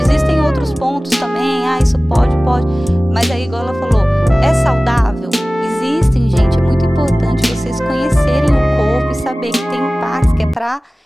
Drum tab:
HH |x-xx-x|x-xx-x|x-xx-x|x-xx-x|
SD |---o--|---o--|---o--|---o--|
BD |o----o|o----o|o-o--o|o----o|

HH |x-xx-x|
SD |---o--|
BD |o----o|